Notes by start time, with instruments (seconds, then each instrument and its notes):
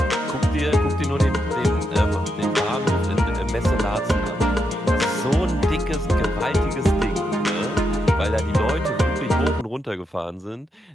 Already playing: clean electric guitar D#3 G3 A#3 D#4, synth stab G3 A#3 D#4, analog synth pad G4 D#5 A#5 D#6
0.12 clean electric guitar D#4, steel pan A#4, clap, shaker
0.28 high bongo, shaker
0.42 808-style bass D#2, synth stab G3 A#3 D#4, clean electric guitar A#3, kick, closed hi-hat, low bongo, shaker
0.59 shaker
0.73 clean electric guitar F2, 808-style bass F2, synth stab F3 G#3 D#4, steel pan G#4, analog synth pad G#4 F5 C6, kick, high bongo, shaker
0.90 shaker
1.04 clean electric guitar D#3, closed hi-hat, shaker
1.20 808-style bass D2, synth stab F3 G#3 D#4, steel pan C5, kick, shaker
1.34 clean electric guitar D#4, cross-stick, shaker
1.51 steel pan A#4, shaker
1.65 808-style bass D#2, clean electric guitar D#3, synth stab F3 G#3 D#4, steel pan G#4, kick, closed hi-hat, low bongo, shaker
1.81 high bongo, shaker
1.95 808-style bass F2, synth stab F3 G#3 D#4, clean electric guitar G#3, steel pan A#4, kick, high bongo, shaker
2.12 high bongo, shaker
2.26 clean electric guitar D#3, closed hi-hat, shaker
2.42 synth stab F3 G#3 D#4, shaker
2.57 clean electric guitar D#4, steel pan G#4, cross-stick, clap, shaker
2.73 high bongo, shaker
2.87 808-style bass F2, synth stab F3 G#3 D#4, clean electric guitar G#3, steel pan A#4, cross-stick, closed hi-hat, low bongo, shaker
3.03 shaker
3.18 808-style bass A#1, clean electric guitar A#2, synth stab G#3 A#3 D4, analog synth pad G#4 A#5 D6, steel pan A#4, kick, high bongo, shaker
3.34 shaker
3.49 clean electric guitar F3, closed hi-hat, shaker
3.65 808-style bass G1, synth stab G#3 A#3 D4, steel pan C5, kick, shaker
3.79 clean electric guitar D4, cross-stick, shaker
3.95 steel pan D5, shaker
4.10 808-style bass G#1, clean electric guitar F3, synth stab G#3 A#3 D4, steel pan C5, kick, cross-stick, closed hi-hat, low bongo, shaker
4.26 high bongo, shaker
4.40 808-style bass A#1, synth stab G#3 A#3 D4, clean electric guitar G#3, steel pan A#4, high bongo, shaker
4.57 cross-stick, high bongo, shaker
4.71 clean electric guitar F3, closed hi-hat, shaker
4.87 synth stab G#3 A#3 D4, steel pan C5, kick, shaker
5.01 clean electric guitar D4, steel pan A#4, clap, shaker
5.18 high bongo, shaker
5.32 808-style bass A#1, synth stab G#3 A#3 D4, clean electric guitar G#3, kick, closed hi-hat, low bongo, shaker
5.48 shaker
5.63 808-style bass F1, clean electric guitar F2, synth stab G#3 D#4 F4, steel pan G#4, analog synth pad C6 D#6, kick, high bongo, shaker
5.79 shaker
5.93 clean electric guitar D#3, closed hi-hat, shaker
6.09 808-style bass F1, synth stab G#3 D#4 F4, steel pan C5, kick, shaker
6.24 clean electric guitar D#4, cross-stick, shaker
6.40 steel pan A#4, shaker
6.54 808-style bass G1, clean electric guitar D#3, synth stab G#3 D#4 F4, steel pan G#4, kick, closed hi-hat, low bongo, shaker
6.71 high bongo, shaker
6.85 808-style bass F1, synth stab G#3 D#4 F4, clean electric guitar G#3, steel pan G4, kick, high bongo, shaker
7.02 cross-stick, high bongo, shaker
7.16 clean electric guitar D#3, steel pan F4, closed hi-hat, shaker
7.32 synth stab G#3 D#4 F4, shaker
7.46 clean electric guitar D#4, cross-stick, clap, shaker
7.63 high bongo, shaker
7.77 808-style bass F1, synth stab G#3 D#4 F4, clean electric guitar G#3, cross-stick, closed hi-hat, low bongo, shaker
7.93 high bongo, shaker
8.07 808-style bass D#2, clean electric guitar D#3, synth stab A#3 D#4 G4, analog synth pad G4 D#5 A#5 D#6, steel pan A#4, kick, high bongo, shaker
8.24 shaker
8.38 clean electric guitar G3, closed hi-hat, shaker
8.54 808-style bass C2, synth stab A#3 D#4 G4, steel pan C5, kick, shaker
8.69 clean electric guitar D#4, cross-stick, shaker
8.85 steel pan D5, shaker
8.99 808-style bass D2, clean electric guitar G3, synth stab A#3 D#4 G4, steel pan C5, kick, cross-stick, closed hi-hat, low bongo, shaker
9.16 high bongo, shaker
9.30 808-style bass D#2, synth stab A#3 D#4 G4, clean electric guitar A#3, steel pan A#4, high bongo, shaker
9.46 cross-stick, high bongo, shaker